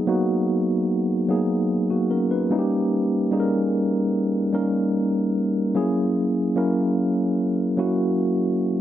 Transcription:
Already playing: F#3 A#3 B3 D#4 G#4
0.07 F#3 A#3 B3 D#4 F#4
1.29 F#3 A#3 B3 D#4 G#4
1.90 A#3 F#4
2.11 C#4 A#4
2.31 D#4 B4
2.50 G3 A#3 C#4 D#4 E4
2.59 G4
3.31 G3 A#3 C#4 D#4 G#4
3.40 A#4
4.53 G3 A#3 C#4 D#4 A#4
5.75 F#3 A#3 C#4 E4 G#4
6.56 F#3 A#3 C#4 E4 A#4
7.77 F#3 A#3 C#4 E4 F#4

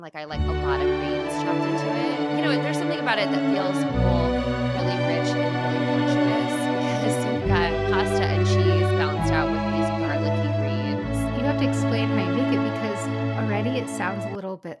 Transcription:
0.32 D2 D3 F#4 A4 D5 F#5
0.79 G5
1.25 E4 B4 A5
1.72 C#5
2.15 D4 B4 D5 F#5
3.05 C#4 A4 E5 F#5
3.52 D5
3.94 B1 B2 B3 B4 D5 F#5
4.39 C#5
4.80 D4 B4 D5 G5
5.22 F#5
5.65 B4
6.10 C#5
6.52 B4 D5
7.00 B4
7.42 G1 G2 G4 B4 E5
7.90 B4
8.32 F#4 D5 E5
8.73 F#5
9.17 G#1 G#2 E4 C#5 E5 G#5
10.06 D4 B4 E5
10.18 E4
10.26 D4
10.35 E4
10.43 D4
10.51 E4 B4
10.59 D4
10.67 E4
10.76 D4
11.01 A1 A2 C#4 A4 E5

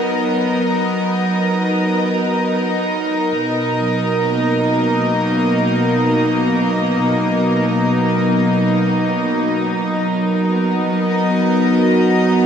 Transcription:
Already playing: F#3 B3 D#4 A#4 D#5
3.39 B2
3.77 F#3
4.26 A#3
10.00 B3 F#4
10.23 A#4
10.51 B3
11.01 D#5

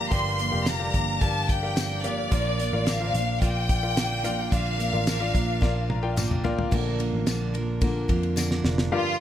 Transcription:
Already playing: F3 A#3 D4 G4 A#4 D5 F5 G5
0.10 G1 G2 D3 F3 A#3 D4 G4 A#4 D5 G5 C6, kick, closed hi-hat
0.38 F3 A#3 D4 A#4, closed hi-hat
0.52 F1 G4 A#4 D5 F5
0.66 G2 D3 F3 A#3 D4 A#4 A#5, snare, closed hi-hat, tambourine
0.79 G4 A#4 D5 F5
0.93 G1 F3 A#3 D4 A#4, kick, closed hi-hat
1.21 G1 F3 A#3 D4 G4 A#4 D5 F5 A5, kick, closed hi-hat
1.49 G5, kick, closed hi-hat
1.63 G4 A#4 D5 F5
1.76 G2 D3 F3 A#3 D4 A#4, snare, closed hi-hat, tambourine
2.04 F3 A#3 D4 G4 A#4 D5 F5, snare, closed hi-hat
2.31 A#1 A#2 D3 F3 A#3 D4 F4 A#4 D5 F5, kick, closed hi-hat
2.59 F3 A#3 D4 A#4, closed hi-hat
2.73 A1 F4 A#4 D5 F5
2.86 A#2 D3 F3 A#3 D4 A#4 F5, snare, closed hi-hat, tambourine
3.00 F4 A#4 C5 F5
3.07 D5
3.14 A#1 F3 A#3 D4 A#4, closed hi-hat
3.41 A#1 F3 A#3 D4 F4 A#4 D5 F5 G5, kick, closed hi-hat
3.69 kick, closed hi-hat
3.83 F4 A#4 D5 F5
3.96 A#2 D3 F3 A#3 D4 A#4, snare, closed hi-hat, tambourine
4.24 F3 A#3 D4 F4 A#4 D5 F5, closed hi-hat
4.52 A#1 A#2 D3 F3 A#3 D4 F4 A#4 D5 F5, kick, closed hi-hat
4.79 F3 A#3 D4 A#4, closed hi-hat
4.93 A1 F4 A#4 D5 F5
5.07 A#2 D3 F3 A#3 D4 A#4, snare, closed hi-hat, tambourine
5.20 F4 A#4 D5 F5
5.33 A#1 F3 A#3 D4 A#4, kick, closed hi-hat
5.61 A#1 F3 A#3 D4 F4 A#4 D5 F5, kick, snare
5.89 A#5, high tom
6.03 F4 A#4 D5 G5
6.16 A#2 D3 F3 A#3 D4 A#4 F5, mid tom, tambourine
6.31 mid tom
6.44 F3 A#3 D4 F4 A#4 D5 F5, floor tom
6.59 floor tom
6.71 A#1 A#2 D3 F3 A#3 D4 A#4, kick, crash
6.99 F3 A#3 D4 A#4, ride
7.13 A1
7.26 A#1 A#2 D3 F3 A#3 D4 A#4, snare, ride, tambourine
7.54 F3 A#3 D4 A#4, ride
7.81 D3 F3 A#3 D4 A#4, kick, ride
8.08 F2 F3 A#3 D4 A#4, kick, ride
8.23 ride
8.36 A#2 D3 F3 A#3 D4 A#4, snare, tambourine
8.51 snare
8.64 F1, snare
8.78 snare
8.92 G2 F4 G4 A#4 D5 F5

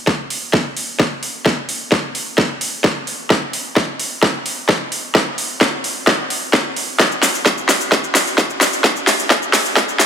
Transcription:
0.07 kick, snare
0.30 open hi-hat
0.53 kick, snare
0.77 open hi-hat
1.00 kick, snare
1.23 open hi-hat
1.46 kick, snare
1.69 open hi-hat
1.92 kick, snare
2.15 open hi-hat
2.38 kick, snare
2.61 open hi-hat
2.84 kick, snare
3.07 open hi-hat
3.30 kick, snare
3.53 open hi-hat
3.76 kick, snare
4.00 open hi-hat
4.23 kick, snare
4.46 open hi-hat
4.69 kick, snare
4.92 open hi-hat
5.15 kick, snare
5.38 open hi-hat
5.61 kick, snare
5.84 open hi-hat
6.07 kick, snare
6.30 open hi-hat
6.53 kick, snare
6.76 open hi-hat
7.00 kick, snare, shaker
7.12 shaker
7.23 snare, open hi-hat, shaker
7.35 shaker
7.46 kick, snare, shaker
7.58 shaker
7.69 snare, open hi-hat, shaker
7.81 shaker
7.92 kick, snare, shaker
8.04 shaker
8.15 snare, open hi-hat, shaker
8.27 shaker
8.38 kick, snare, shaker
8.50 shaker
8.61 snare, open hi-hat, shaker
8.73 shaker
8.84 kick, snare, shaker
8.96 shaker
9.07 snare, open hi-hat, shaker
9.19 shaker
9.30 kick, snare, shaker
9.42 shaker
9.53 snare, open hi-hat, shaker
9.65 shaker
9.76 kick, snare, shaker
9.89 shaker
10.00 snare, open hi-hat, shaker

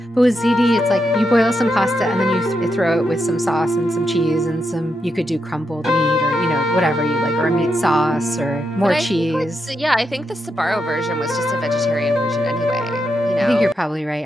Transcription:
Already playing: A#2
0.38 A#4
0.78 D5
1.14 A#4
1.67 C5
2.05 A#4
2.19 C5
2.32 A#4
2.46 G4
2.57 F4
2.69 G4
2.81 G4
2.93 F4
3.06 G4
3.21 F4
4.85 A#2
5.84 C5
6.32 A#4
6.92 A#4
7.44 F4
8.12 A#3
9.98 A#2
10.61 A#4
11.30 C5
11.64 D5
11.98 D5
12.16 C5
12.32 D5
12.46 C5
12.59 D5
12.69 C5
12.80 A#4
12.92 C5
13.06 D5

